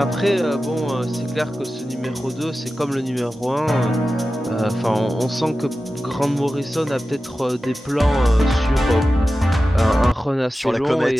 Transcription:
Already playing: synth keys B2 F#3 A#3 C#4 D#4
0.01 cabasa
0.12 cabasa
0.26 cabasa
0.38 cabasa
0.52 cabasa
0.63 cabasa
0.77 cabasa
0.89 cabasa
1.03 cabasa
1.14 cabasa
1.28 cabasa
1.39 cabasa
1.53 cabasa
1.65 cabasa
1.79 cabasa
1.90 cabasa
2.04 cross-stick, cabasa
2.16 cabasa
2.30 cabasa
2.41 cabasa
2.55 cabasa
2.66 cabasa
2.80 cabasa
2.92 cabasa
3.06 cabasa
3.17 cabasa
3.31 cabasa
3.43 cabasa
3.57 cabasa
3.67 synth keys B2 F#3 A#3 C#4 D#4, cabasa
3.82 cabasa
3.94 cabasa
4.08 cabasa
4.19 cabasa
4.33 cabasa
4.44 cabasa
4.59 cabasa
4.70 cabasa
4.84 cabasa
4.95 cabasa
5.09 cabasa
5.21 cabasa
5.35 cabasa
5.46 cabasa
5.60 cabasa
5.72 cabasa
5.86 cabasa
5.97 cabasa
6.11 cross-stick, cabasa
6.22 cabasa
6.36 cabasa
6.48 cabasa
6.62 cabasa
6.73 cabasa
6.87 cross-stick, cabasa
6.99 cabasa
7.13 cabasa
7.24 cabasa
7.38 cabasa
7.50 cabasa
7.64 cross-stick, cabasa
7.75 cabasa
7.89 cabasa
8.00 analog synth bass A#1, synth keys A3 C4 D4, kick, closed hi-hat, crash, cabasa
8.14 closed hi-hat
8.26 analog synth bass A#1, open hi-hat, cabasa
8.39 synth keys A3 C4 D4, cabasa
8.51 kick, clap, closed hi-hat, cabasa
8.65 analog synth bass F1, closed hi-hat
8.76 synth keys A3 C4 D4, open hi-hat, cabasa
8.91 analog synth bass F2, closed hi-hat, cabasa
9.02 synth keys A3 C4 D4, kick, closed hi-hat, cabasa
9.16 analog synth bass D2
9.27 open hi-hat, cabasa
9.41 analog synth bass F2, synth keys A3 C4 D4, closed hi-hat, cabasa
9.53 kick, clap, closed hi-hat, cabasa
9.78 synth keys A3 C4 D4, open hi-hat, cabasa
9.92 analog synth bass A#1, closed hi-hat, cabasa
10.03 synth keys A3 C4 D4, kick, closed hi-hat, cabasa

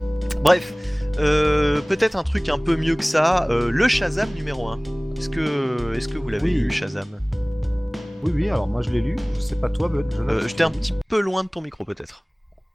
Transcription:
Already playing: sub bass A1, tine electric piano A2 G3 D4 B4
0.21 tine electric piano A2 G3 D4 B4, closed hi-hat
0.52 snare, closed hi-hat
0.70 snare
0.83 sub bass G1, closed hi-hat
1.00 tine electric piano A2 G3 D4 B4
1.14 closed hi-hat
1.43 sub bass A1, tine electric piano A2 G3 D4 B4, closed hi-hat
1.75 snare, closed hi-hat
1.93 closed hi-hat
2.07 closed hi-hat
2.24 sub bass C#2
2.35 sub bass D1, tine electric piano D3 C4 E4 G4, closed hi-hat
2.69 tine electric piano D3 C4 E4 G4, closed hi-hat
2.99 snare, closed hi-hat
3.31 sub bass E1, closed hi-hat
3.46 tine electric piano D3 C4 E4 G4
3.61 closed hi-hat
3.92 sub bass E1, tine electric piano D3 C4 E4 G4, closed hi-hat
4.23 sub bass D1, snare, closed hi-hat
4.40 closed hi-hat
4.52 sub bass C#1, tine electric piano D3 C4 E4 G4, closed hi-hat
4.85 sub bass D1, tine electric piano D3 C4 E4 G4, closed hi-hat
5.16 tine electric piano D3 C4 E4 G4, closed hi-hat
5.46 snare, closed hi-hat
5.64 snare
5.78 sub bass E1, closed hi-hat
5.93 tine electric piano D3 C4 E4 G4, closed hi-hat
6.08 closed hi-hat
6.39 sub bass G1, tine electric piano D3 C4 E4 G4, closed hi-hat
6.70 snare, closed hi-hat
6.87 closed hi-hat
7.02 closed hi-hat
7.19 sub bass G#1
7.31 sub bass A1, tine electric piano A2 G3 D4 B4, kick, closed hi-hat
7.63 tine electric piano A2 G3 D4 B4, kick, closed hi-hat
7.94 snare, closed hi-hat
8.26 sub bass A1, kick, closed hi-hat
8.41 tine electric piano A2 G3 D4 B4
8.55 kick, closed hi-hat
8.86 sub bass A1, tine electric piano A2 G3 D4 B4, kick, closed hi-hat
9.18 sub bass G1, snare, closed hi-hat
9.35 closed hi-hat
9.49 sub bass G#1, tine electric piano A2 G3 D4 B4, closed hi-hat
9.80 sub bass A1, tine electric piano A2 G3 D4 B4, kick, closed hi-hat
10.11 tine electric piano A2 G3 D4 B4, closed hi-hat
10.42 snare, closed hi-hat
10.59 snare
10.73 sub bass G1, closed hi-hat
10.90 tine electric piano A2 G3 D4 B4

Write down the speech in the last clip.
Bref, euh, peut-être un truc un peu mieux que ça, euh, le Shazam numéro 1. Est-ce que, est-ce que vous l'avez Oui. lu, Shazam? Oui, oui, alors moi je l'ai lu, je sais pas toi, Ben, Jonas, euh, si tu J'étais un lu? petit peu loin de ton micro, peut-être.